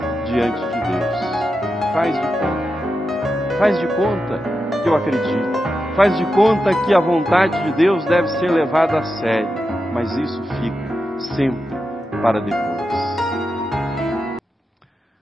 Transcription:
0.00 0.34 D#2 medium
0.00 0.32 C#5 medium
0.33 0.39 F5 medium
0.40 0.68 F#3 medium
0.40 0.68 C#4 soft
0.40 0.68 D#4 medium
0.40 0.54 F#5 medium
0.53 0.66 A#4 medium
0.62 0.70 C#5 medium
0.73 0.79 F5 medium
0.81 1.16 A#1 medium
0.81 0.95 F#5 medium
0.93 1.06 D#5 medium
1.01 1.10 C#5 medium
1.13 1.20 F5 medium
1.21 1.49 F#3 medium
1.21 1.49 C#4 medium
1.21 1.49 D#4 medium
1.21 1.34 F#5 medium
1.33 1.46 G#5 medium
1.41 1.50 F5 medium
1.53 1.60 E5 medium
1.62 1.96 G#2 medium
1.62 1.88 D#5 medium
1.81 1.91 G#5 loud
1.94 2.00 F5 medium
2.01 2.29 G#3 medium
2.01 2.29 C4 soft
2.01 2.30 F#4 medium
2.01 2.15 F#5 medium
2.14 2.27 F5 medium
2.23 2.32 D#5 medium
2.34 2.41 C#5 medium
2.39 2.77 D#2 medium
2.39 2.77 D#3 medium
2.39 2.42 B4 soft
2.45 2.81 C5 medium
2.82 3.10 G#3 medium
2.82 3.10 C4 medium
2.82 3.11 F#4 medium
3.09 3.22 D#5 medium
3.22 3.57 C#2 medium
3.22 3.50 C#5 medium
3.50 3.63 B4 medium
3.63 3.91 B3 medium
3.63 3.91 C#4 soft
3.63 3.92 F4 medium
3.63 3.90 B4 medium
3.90 4.03 C#5 medium
4.04 4.39 A#1 medium
4.44 4.72 G#3 medium
4.44 4.72 A#3 medium
4.44 4.72 B3 soft
4.44 4.72 D4 medium
4.72 4.84 D5 medium
4.84 5.19 G#2 medium
4.84 5.12 C5 medium
5.12 5.25 B4 medium
5.24 5.52 F#3 medium
5.24 5.53 G#3 soft
5.24 5.53 C4 medium
5.24 5.52 B4 medium
5.54 5.61 C5 medium
5.65 6.00 D#2 medium
5.65 6.00 D#3 medium
6.04 6.34 F#3 medium
6.04 6.34 G#3 medium
6.04 6.34 C4 medium
6.04 6.31 F#4 medium
6.04 6.30 F#5 medium
6.33 6.46 G#4 medium
6.33 6.44 G#5 medium
6.46 6.81 C#2 medium
6.46 6.72 G#4 medium
6.46 6.73 G#5 medium
6.72 7.24 B4 medium
6.72 7.28 B5 loud
6.87 7.14 B3 soft
6.87 7.15 C#4 soft
6.87 7.15 F4 medium
7.26 7.62 G#1 medium
7.26 7.62 G#2 medium
7.26 7.52 G#4 medium
7.26 7.51 G#5 medium
7.53 7.67 F4 medium
7.53 7.90 F5 loud
7.68 7.95 B3 medium
7.68 7.96 C#4 soft
7.68 7.96 F4 medium
8.06 8.43 G#1 medium
8.06 8.33 C#4 medium
8.06 8.32 C#5 medium
8.34 8.41 C#4 medium
8.34 8.39 C#5 medium
8.48 8.76 B3 soft
8.48 8.77 C#4 soft
8.48 8.56 D#4 medium
8.48 8.75 F4 medium
8.48 8.54 D#5 medium
8.75 8.84 F4 medium
8.75 8.83 F5 medium
8.82 8.87 D#5 medium
8.89 9.23 G#1 medium
8.89 9.28 F4 medium
8.89 9.52 F5 medium
9.28 9.56 B3 medium
9.28 9.57 C#4 soft
9.28 9.57 F4 medium
9.56 10.06 E4 medium
9.56 10.06 E5 medium
9.69 10.04 F#2 medium
10.10 10.38 A#3 medium
10.10 10.37 E4 medium
10.10 10.38 F#4 medium
10.50 10.85 C#2 medium
10.89 11.18 A#3 medium
10.89 11.18 E4 soft
10.89 11.18 F#4 medium
11.30 11.65 C#2 medium
11.71 11.99 B3 medium
11.71 11.99 C#4 soft
11.71 11.99 F4 medium
12.12 12.46 G#1 medium
12.12 12.46 G#2 medium
12.51 12.79 B3 medium
12.51 12.79 C#4 soft
12.51 12.79 F4 medium
12.51 12.79 F5 medium
12.79 12.90 G#4 medium
12.79 12.89 G#5 medium
12.90 13.27 F#2 medium
12.90 13.16 G#4 medium
12.90 13.18 G#5 medium
13.18 13.69 A#4 medium
13.18 13.73 A#5 loud
13.32 13.60 A#3 soft
13.32 13.60 E4 soft
13.32 13.60 F#4 medium
13.72 14.07 C#2 medium
13.72 13.97 G#4 medium
13.72 14.00 G#5 medium
13.97 14.10 E4 medium
13.97 14.35 E5 medium
14.11 14.39 A#3 soft
14.11 14.39 E4 soft
14.11 14.39 F#4 medium

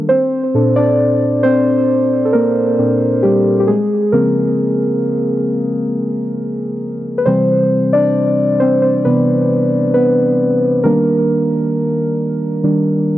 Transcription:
0.00 0.11 D#3 medium
0.00 0.11 G3 soft
0.00 0.12 D4 medium
0.09 0.73 C4 medium
0.09 0.78 C5 loud
0.54 2.77 A#2 medium
0.54 0.77 D4 medium
0.54 2.24 A4 medium
0.76 1.41 D4 medium
0.76 1.46 D5 loud
1.43 2.23 C4 medium
1.43 2.22 C5 loud
2.25 2.33 A4 medium
2.33 3.20 A#3 medium
2.33 3.26 A#4 loud
2.78 3.19 A#2 medium
2.78 3.19 C4 soft
2.78 3.20 D4 medium
3.23 3.59 G3 medium
3.23 3.58 G4 medium
3.60 3.67 G4 medium
3.67 4.10 G#3 medium
3.67 4.09 G#4 loud
4.12 4.72 C#3 medium
4.12 4.73 F3 medium
4.12 6.78 A#3 medium
4.12 4.73 C4 medium
4.12 6.77 A#4 medium
7.18 7.26 B4 medium
7.26 9.04 C3 medium
7.26 9.05 E3 medium
7.26 10.81 G3 medium
7.26 7.90 C4 medium
7.26 7.89 C5 loud
7.93 8.57 D4 medium
7.93 8.62 D5 loud
8.60 8.82 C4 medium
8.60 8.81 C5 loud
8.82 9.04 C4 medium
8.82 9.03 C5 medium
9.05 9.46 C3 soft
9.05 9.46 E3 soft
9.05 9.92 B3 medium
9.05 9.91 B4 medium
9.94 10.81 B3 medium
9.94 10.87 B4 medium
10.83 11.44 D#3 medium
10.83 11.44 G3 medium
10.83 13.17 A#3 medium
10.83 11.44 D4 medium
10.83 13.17 A#4 medium
12.63 13.04 D#3 medium
12.63 13.04 G3 soft
12.63 13.05 D4 medium

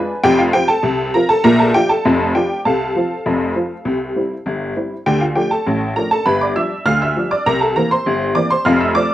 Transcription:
0.00 0.10 G#3 medium
0.00 0.11 D4 medium
0.00 0.11 F4 medium
0.00 0.21 B4 medium
0.00 0.21 G#5 medium
0.23 0.49 F1 medium
0.23 0.49 F2 loud
0.23 0.38 G4 loud
0.23 0.39 G5 loud
0.38 0.52 F4 medium
0.38 0.54 F5 medium
0.53 0.70 F3 medium
0.53 0.70 C4 medium
0.53 0.70 F4 medium
0.53 0.68 G4 medium
0.53 0.69 G5 loud
0.68 1.11 A4 medium
0.68 1.11 A5 loud
0.83 1.09 C2 loud
0.83 1.09 C3 loud
1.14 1.31 F3 medium
1.14 1.31 C4 medium
1.14 1.32 F4 medium
1.14 1.29 A#4 medium
1.14 1.29 A#5 loud
1.29 1.44 A4 medium
1.29 1.44 A5 loud
1.44 1.70 A#1 loud
1.44 1.70 A#2 loud
1.44 1.59 A#4 loud
1.44 1.59 A#5 loud
1.59 1.74 A4 medium
1.59 1.74 A5 medium
1.74 1.91 F3 medium
1.74 1.91 D4 medium
1.74 1.92 F4 medium
1.74 1.89 G4 medium
1.74 1.89 G5 loud
1.89 2.32 A4 medium
1.89 2.25 A5 medium
2.05 2.31 F1 loud
2.05 2.30 F2 loud
2.35 2.51 F3 medium
2.35 2.52 D4 medium
2.35 2.52 F4 medium
2.35 2.64 G4 medium
2.35 2.59 G5 medium
2.65 2.91 C2 medium
2.65 2.91 C3 medium
2.65 4.42 A4 medium
2.65 4.43 F5 medium
2.65 4.42 A5 medium
2.96 3.12 F3 medium
2.96 3.13 C4 medium
2.96 3.13 F4 medium
3.26 3.51 F1 medium
3.26 3.51 F2 medium
3.56 3.72 F3 soft
3.56 3.72 C4 soft
3.56 3.73 F4 soft
3.85 4.11 C2 medium
3.85 4.11 C3 medium
4.16 4.32 G3 medium
4.16 4.33 C4 soft
4.16 4.33 E4 soft
4.46 4.71 G1 medium
4.46 4.71 G2 medium
4.76 4.93 G3 soft
4.76 4.93 C4 soft
4.76 4.93 E4 soft
5.06 5.32 D2 medium
5.06 5.32 D3 loud
5.06 5.21 G4 medium
5.06 5.21 G5 medium
5.20 5.35 F4 medium
5.20 5.36 F5 medium
5.35 5.52 F3 medium
5.35 5.52 A3 medium
5.35 5.53 D4 medium
5.35 5.50 G4 medium
5.35 5.51 G5 medium
5.51 5.94 A4 medium
5.51 5.94 A5 medium
5.66 5.92 A1 medium
5.66 5.92 A2 medium
5.96 6.13 F3 soft
5.96 6.13 A3 soft
5.96 6.14 D4 medium
5.96 6.11 A#4 medium
5.96 6.11 A#5 medium
6.11 6.26 A4 medium
6.11 6.26 A5 loud
6.25 6.51 G1 medium
6.25 6.52 G2 medium
6.25 6.40 B4 medium
6.25 6.41 B5 loud
6.41 6.56 D5 medium
6.41 6.56 D6 medium
6.56 6.73 F3 soft
6.56 6.73 G3 medium
6.56 6.73 D4 medium
6.56 6.84 E5 medium
6.56 6.85 E6 medium
6.86 7.11 D2 medium
6.86 7.11 D3 medium
6.86 7.00 F5 medium
6.86 7.01 F6 loud
7.02 7.30 E5 medium
7.02 7.25 E6 medium
7.17 7.33 F3 medium
7.17 7.33 G3 soft
7.17 7.34 D4 medium
7.31 7.46 D5 medium
7.31 7.46 D6 medium
7.46 7.72 C2 loud
7.46 7.72 C3 loud
7.46 7.60 A#4 medium
7.46 7.61 A#5 loud
7.61 7.76 A4 medium
7.61 7.76 A5 medium
7.76 7.93 E3 medium
7.76 7.93 A#3 medium
7.76 7.93 C4 medium
7.76 7.90 A#4 medium
7.76 7.91 A#5 loud
7.91 8.33 C5 medium
7.91 8.27 C6 medium
8.06 8.31 G1 medium
8.06 8.31 G2 medium
8.35 8.52 E3 medium
8.35 8.52 A#3 medium
8.35 8.53 C4 medium
8.35 8.50 D5 medium
8.35 8.50 D6 loud
8.51 8.65 C5 medium
8.51 8.65 C6 loud
8.65 8.91 F1 loud
8.65 8.91 F2 loud
8.65 8.80 F5 medium
8.65 8.80 F6 loud
8.81 8.95 E5 medium
8.81 8.95 E6 medium
8.95 9.12 F3 medium
8.95 9.12 A3 medium
8.95 9.12 C4 medium
8.95 9.14 D5 medium
8.95 9.14 D6 loud

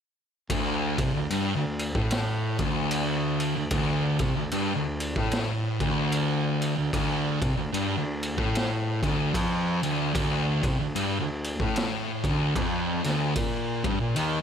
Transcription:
0.50 0.95 D2 medium
0.50 0.97 D2 loud
0.50 kick loud
0.50 ride loud
0.98 1.13 C2 medium
0.98 1.14 C3 loud
0.98 kick loud
0.98 ride medium
1.14 1.29 D2 medium
1.14 1.30 D2 medium
1.30 1.53 G2 medium
1.30 1.53 G2 loud
1.30 ride medium
1.55 1.92 D2 medium
1.55 1.89 D2 medium
1.79 ride medium
1.95 2.55 A2 medium
1.95 2.58 A2 loud
1.95 kick loud
2.11 snare loud
2.11 ride loud
2.59 3.51 D2 medium
2.59 3.55 D2 loud
2.59 kick loud
2.59 ride medium
2.91 ride loud
3.40 ride medium
3.56 3.71 D2 medium
3.56 3.70 D2 medium
3.71 4.16 D2 loud
3.71 4.19 D2 loud
3.71 kick loud
3.71 ride medium
4.19 4.34 C2 medium
4.19 4.35 C3 loud
4.19 kick loud
4.19 ride medium
4.35 4.50 D2 medium
4.35 4.52 D2 medium
4.51 4.74 G2 medium
4.51 4.75 G2 loud
4.51 ride medium
4.76 5.13 D2 medium
4.76 5.10 D2 medium
5.00 ride medium
5.16 5.46 A2 loud
5.16 5.79 A2 medium
5.16 kick loud
5.31 snare loud
5.31 ride medium
5.80 6.73 D2 loud
5.80 6.76 D2 loud
5.80 kick loud
5.80 ride medium
6.12 ride medium
6.62 ride medium
6.77 6.92 D2 medium
6.93 7.40 D2 loud
6.93 7.38 D2 loud
6.93 kick loud
6.93 ride medium
7.41 7.56 C2 loud
7.41 7.56 C3 loud
7.41 kick loud
7.41 ride medium
7.57 7.72 D2 medium
7.57 7.73 D2 medium
7.73 7.96 G2 medium
7.73 7.96 G2 loud
7.73 ride medium
7.97 8.35 D2 medium
7.97 8.31 D2 medium
8.23 ride medium
8.38 9.01 A2 medium
8.38 8.98 A2 loud
8.38 kick loud
8.55 snare loud
8.55 ride medium
9.02 9.33 D2 loud
9.02 9.32 D2 medium
9.02 kick loud
9.02 ride medium
9.34 9.81 F2 loud
9.34 9.79 F2 loud
9.34 kick loud
9.34 ride loud
9.82 10.13 D2 loud
9.82 10.12 D2 medium
9.82 ride medium
10.14 10.60 D2 medium
10.14 10.62 D2 loud
10.14 kick loud
10.14 ride loud
10.63 10.78 C2 loud
10.63 10.78 C3 loud
10.63 kick loud
10.63 ride medium
10.79 10.94 D2 medium
10.79 10.95 D2 medium
10.95 11.17 G2 loud
10.95 11.18 G2 loud
10.95 ride medium
11.19 11.57 D2 medium
11.19 11.53 D2 medium
11.44 ride medium
11.60 11.89 A2 medium
11.60 12.23 A2 medium
11.60 kick loud
11.76 snare loud
11.76 ride medium
12.24 12.53 D2 medium
12.24 12.55 D2 medium
12.24 kick loud
12.24 ride medium
12.56 13.01 F2 medium
12.56 13.03 F2 loud
12.56 kick loud
12.56 ride medium
13.04 13.34 D2 medium
13.04 13.35 D2 loud
13.04 snare soft
13.04 ride medium
13.36 13.83 A#2 loud
13.36 13.81 A#2 medium
13.36 kick loud
13.36 ride medium
13.84 13.99 G2 loud
13.84 13.99 G2 medium
13.84 kick loud
13.84 ride medium
14.00 14.16 A#2 medium
14.00 14.15 A#2 medium
14.16 14.39 D#2 medium
14.16 14.39 D#3 loud
14.16 ride medium

